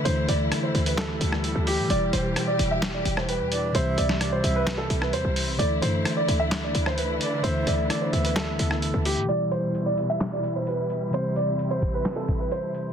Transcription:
Already playing: D3 E3 A3 E4 A4
0.03 D2 D3 E3 G3 A3 E4 C5, closed hi-hat
0.08 A4
0.28 D2 D5, closed hi-hat
0.52 cross-stick, closed hi-hat
0.63 C5
0.75 D2, closed hi-hat
0.86 B4, closed hi-hat
0.98 A4, snare, clap, closed hi-hat
1.21 D2, closed hi-hat
1.32 cross-stick
1.44 closed hi-hat
1.55 D2
1.67 G4, open hi-hat
1.79 A2
1.87 E1 B2 E3 G3 E4 G4 D5, closed hi-hat
1.92 G4
2.13 E1 C5, closed hi-hat
2.36 cross-stick, closed hi-hat
2.47 D5
2.59 E1, closed hi-hat
2.71 E5
2.82 snare, clap, closed hi-hat
2.94 D5
3.05 E1, closed hi-hat
3.17 C5, cross-stick
3.29 B4, closed hi-hat
3.40 E2
3.52 D5, closed hi-hat
3.72 C2 C3 E3 G3 C4 E4 C5 E5, closed hi-hat
3.77 G4
3.98 C2 D5, closed hi-hat
4.09 snare
4.21 D5, cross-stick, closed hi-hat
4.32 C5
4.44 C2 E5, closed hi-hat
4.56 B4
4.67 snare, clap, closed hi-hat
4.78 A4
4.90 C2, closed hi-hat
5.02 B4, cross-stick
5.13 E2 C5, closed hi-hat
5.25 C2
5.36 open hi-hat
5.48 B1
5.57 D2 D3 E3 A3 E4 D5, closed hi-hat
5.62 A4
5.82 F#2 C5, closed hi-hat
6.05 cross-stick, closed hi-hat
6.17 D5
6.28 D2, closed hi-hat
6.40 E5
6.52 snare, clap, closed hi-hat
6.64 D5
6.75 D2, closed hi-hat
6.86 C5, cross-stick
6.98 B4, closed hi-hat
7.21 D5, closed hi-hat
7.42 D2 D3 E3 A3 B3 E4 C5 E5, closed hi-hat
7.46 A4
7.67 D2 D5, closed hi-hat
7.90 D5, cross-stick, closed hi-hat
8.02 C5
8.12 D2 E5, closed hi-hat
8.25 B4, closed hi-hat
8.36 A4, snare, clap, closed hi-hat
8.59 D2, closed hi-hat
8.71 cross-stick
8.82 closed hi-hat
8.94 D2
9.05 G4, open hi-hat
9.17 A2
9.26 B2 E3 G3 E4 D5, closed hi-hat
9.31 G4
9.51 C5, closed hi-hat
9.75 closed hi-hat
9.86 D5
9.98 closed hi-hat
10.10 E5
10.21 snare, clap, closed hi-hat
10.33 D5
10.44 closed hi-hat
10.56 C5
10.67 B4, closed hi-hat
10.90 closed hi-hat
11.11 C3 E3 G3 C4 C5, closed hi-hat
11.15 G4
11.36 D5, closed hi-hat
11.59 closed hi-hat
11.71 C5
11.82 kick, closed hi-hat
11.94 B4
12.05 snare, clap, closed hi-hat
12.16 A4
12.28 kick, closed hi-hat
12.40 B4
12.51 C5, closed hi-hat
12.75 closed hi-hat

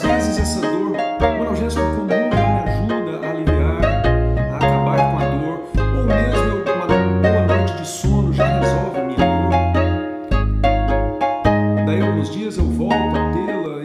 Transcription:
0.03 D#2 D#4 G#4 C5 D#5
0.09 D#5 G5
0.37 D#2 D#4 G#4 D#5
0.62 D#4 G#4 C5 D#5
0.94 D#4 G#4 D#5
0.98 C#5 F5
1.20 D#2 D#4 G4 A#4 C#5 E5
1.40 D#5
1.76 D#4 G4 A#4 C#5
2.08 D#4 A#4 C#5 D#5 G5
2.31 G#1 F4 G#4 C5 D#5
2.36 F5 G#5
2.66 G#1 F4 G#4 D#5
2.89 F4 G#4 C5 D#5
3.23 F4 G#4 D#5
3.47 D#2 F4 G#4 C5 D#5
3.80 G#1 C#5 F5
4.04 A#1 F4 G#4 C5 D#5
4.37 C2 F4 G#4 D#5
4.42 D#5
4.61 C#2 F4 G#4 C5 C#5 F5 A#5
4.93 F4 G#4 C#5
4.98 F5 G#5
5.18 F4 G#4 C#5 F5
5.22 C#5
5.74 G#1 C5
5.80 G#4
6.08 F4 G#4 C#5 D#5
6.13 C5
6.32 F4 G#4 C5 C#5
6.36 G#4
6.66 F4 G#4 C5 C#5
6.89 F#2 F4 F#4 A#4 C#5
6.94 A#4
7.23 F4 F#4 C5 C#5 D#5
7.48 F4 F#4 A#4 C#5 F5
8.04 C#2
8.15 D#5
8.38 F4 F#4 C#5 F5
8.61 F4 F#4 A#4 C#5
8.94 F4 F#4 C#5
9.17 F2 D#4 F4 G#4 C#5 A#5
9.21 F5
9.50 D#4 F4 C#5 F5 G#5
9.74 D#4 F4 G#4 C#5 F5
10.31 G#1 G#4 C#5
10.64 D#4 F4 C#5 F5
10.88 D#4 F4 G#4 C#5
11.21 D#4 F4 C#5 F5 G#5
11.44 G#2 D#4 G#4 C5 D#5 G#5
11.77 D#4 G#4 D#5
12.00 D#4 G#4 C5 D#5
12.59 D#2
12.90 D#4 G#4 D#5 F#5 A#5
13.14 D#4 G#4 C5 D#5
13.48 D#4 G#4 D#5

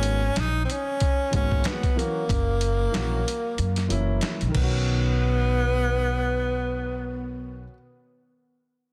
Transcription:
Already playing: G#1 D#3 G#3 A#3 B3 C#4 F#4
0.03 closed hi-hat
0.36 A#1 D#4, snare, closed hi-hat
0.65 C4
0.70 C#4, closed hi-hat
1.00 kick, closed hi-hat
1.31 G#1 D#3 G#3 A#3 B3, kick, closed hi-hat
1.35 C#4 F#4
1.51 kick
1.64 B3, snare, closed hi-hat
1.83 kick, closed hi-hat
1.96 E3 F#3 A#3 C#4 F#4, closed hi-hat
2.29 F#1, kick, closed hi-hat
2.61 closed hi-hat
2.92 A#1 E3 F#3 A#3 C#4, snare, closed hi-hat
2.96 F#4
3.28 closed hi-hat
3.58 F#2, closed hi-hat
3.76 snare, closed hi-hat
3.88 F#1 E3 F#3 A#3 C#4 E4, closed hi-hat
4.21 snare, closed hi-hat
4.41 A#1, closed hi-hat
4.48 D#3 A#4
4.55 B1 B3, kick, crash
4.59 C#4
4.64 F#4

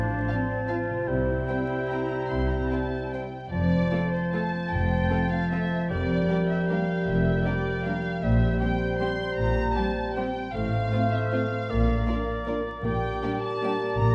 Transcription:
Already playing: A1 A2 F3 C4 D4 F4 A4 C5 F5 A5
0.27 F3 C4 C5 D5 F5 A5
0.67 F3 C4 F4 C5 F5 A5
0.90 C3
0.94 C4
0.98 G4
1.03 C5
1.07 C2 C3 G3 E4 C5 E5 G5
1.48 G3 C4 C5 G5
1.91 G3 C4 C5 G5 A#5
2.30 C2 C3 C6
2.50 A#5
2.70 G3 C4 C5 G5 A5
3.12 G3 C4 C5 G5
3.51 F1 F2 F3 C5 D5 A5
3.72 C4
3.91 A3 C4 F4 A4
4.13 C5
4.33 A3 C4 F4 A4 A5
4.53 C4
4.71 F1 F2 F3 G5
4.91 F4
5.10 A3 C4 F4 A4
5.31 C5 F5
5.51 A3 C4 F4 A4 E5
5.71 C4
5.90 F1 F2 F3 G3 A#4 D5 G5
6.09 D4
6.29 G3 A#3 D4 G4 A#4
6.49 A#4 E5
6.69 G3 A#3 D4 G4 A#4 F5
6.88 D4
7.07 F1 F2 F3 E5
7.26 F4
7.45 G3 A#3 D4 G4 A#4 D5
7.66 A#4
7.86 G3 A#3 D4 G4 A#4 F5
8.05 D4
8.23 A#1 A#2 G3 C5 E5 G5
8.41 C4
8.61 G3 C4 G4 C5 G5
8.81 C5
9.01 G3 C4 G4 C5 C6
9.20 C4
9.37 A#1 A#2 A#5
9.56 A#3
9.76 G3 C4 G4 C5 A5
9.97 C5
10.16 G3 C4 G4 C5 G5
10.36 C4
10.54 A1 A2 A3 C5 F5
10.73 C4
10.92 A3 C4 F4 C5
11.12 C5 E5
11.31 A3 C4 F4 C5 F5
11.51 C4
11.69 A#1 A#2 A#3 A#4 D5
11.88 D4
12.07 A#3 D4 F4 A#4 D5
12.27 A#4
12.47 A#3 D4 F4 A#4 D5
12.66 D4
12.84 A#1 A#2 A#3 G4 D5 G5
13.03 D4
13.22 G3 A#3 D4 G4 D5
13.42 G4 A5
13.62 G3 A#3 D4 G4 D5
13.81 A#3
13.99 A#1 A#2 A#5

